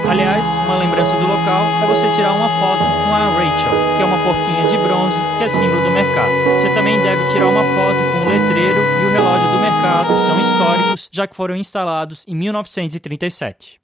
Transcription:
<<
  \new Staff \with { instrumentName = "Violin" } { \time 3/4 \key gis \minor \tempo 4 = 66 gis'2.~ | gis'2. | b'2. | b'4 gis'4 ais'4 | }
  \new Staff \with { instrumentName = "Analog synth pad" } { \time 3/4 \key gis \minor << { cis''2. | b'2.~ | b'2. | b2. | } \\ { <e' gis'>2. | <dis' gis'>2. | <cis' fis'>2. | <dis' gis'>2. | } >> }
  \new Staff \with { instrumentName = "Upright piano" } { \time 3/4 \key gis \minor cis,4 <e' gis' cis''>4 <e' gis' cis''>4 | e,4 <dis' gis' b'>4 <dis' gis' b'>4 | fis,4 <cis' fis' b'>4 <cis' fis' b'>4 | gis,4 <b dis' gis'>4 <b dis' gis'>4 | }
  \new Staff \with { instrumentName = "Cello" } { \clef bass \time 3/4 \key gis \minor e2. | dis2. | cis2. | dis8 cis8 b,8 dis8 fis4 | }
>>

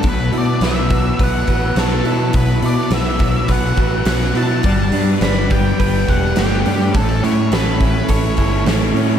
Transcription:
<<
  \new Staff \with { instrumentName = "Lead electric guitar" } { \time 4/4 \key b \minor \tempo 4 = 104 b'8 d''8 e''4 fis''4 a'4 | b'8 d''8 e''4 fis''4 fis''8 a''8~ | a''4 b''8 g''8 g''8 fis''8 g'4 | a'8 cis''8 b'4 cis''4 r4 | }
  \new Staff \with { instrumentName = "Clean electric guitar" } { \time 4/4 \key b \minor b,8 e'8 b'8 fis'8 b'8 fis'8 b8 e'8 | b,8 e'8 b'8 fis'8 b'8 fis'8 b8 e'8 | g8 d'8 b'8 g'8 b'8 g'8 a8 d'8 | a,8 cis'8 a'8 e'8 a'8 e'8 a8 cis'8 | }
  \new Staff \with { instrumentName = "Distorted electric guitar" } { \time 4/4 \key b \minor b,8 b8 e'8 b8 fis'8 b'8 fis'8 e'8 | b,8 b8 e'8 b8 fis'8 b'8 fis'8 e'8 | g8 g8 d'8 g8 b8 a'8 b8 d'8 | a,8 a8 cis'8 a8 e'8 a'8 e'8 cis'8 | }
  \new Staff \with { instrumentName = "Clean electric guitar" } { \time 4/4 \key b \minor fis8 b8 fis8 fis8 b8 fis8 fis8 fis8 | fis8 b8 fis8 fis8 b8 fis8 fis8 fis8 | g8 b8 g8 b8 d'8 g8 b8 g8 | cis'8 e'8 cis'8 cis'8 e'8 cis'8 cis'8 cis'8 | }
  \new Staff \with { instrumentName = "Fingered electric bass" } { \clef bass \time 4/4 \key b \minor b,,8 b,8 b,,4 b,,8 a,,8 b,,8 b,8 | b,,8 b,8 b,,4 b,,8 a,,8 b,,8 b,8 | g,,8 g,8 g,,4 g,,8 e,,8 g,,8 g,8 | a,,8 a,8 a,,4 a,,8 g,,8 a,,8 a,8 | }
  \new DrumStaff \with { instrumentName = "Drums" } \drummode { \time 4/4 <hho bd>8 hho8 <hho sn>8 <hho bd>8 <hho bd>8 <hho bd>8 <hho sn>8 hho8 | <hho bd>8 hho8 <hho sn>8 <hho bd>8 <hho bd>8 <hho bd>8 <hho sn>16 sn16 hho8 | <hho bd>8 hho8 <hho sn>8 <hho bd>8 <hho bd>8 <hho bd>8 <hho sn>16 sn16 hho8 | <hho bd>8 hho8 <hho sn>8 <hho bd>8 <hho bd>8 <hho bd>8 <hho sn>8 hho8 | }
>>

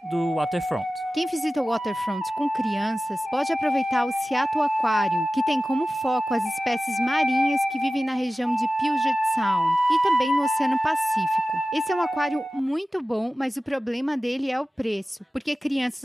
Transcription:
\new Staff \with { instrumentName = "Flute" } { \time 4/4 \key a \dorian \tempo 4 = 57 fis''4. b''8 a''4 g''4 | a''4 a''4 g''4.~ g''16 r16 | a''4 b''4 a''4. fis''8 | }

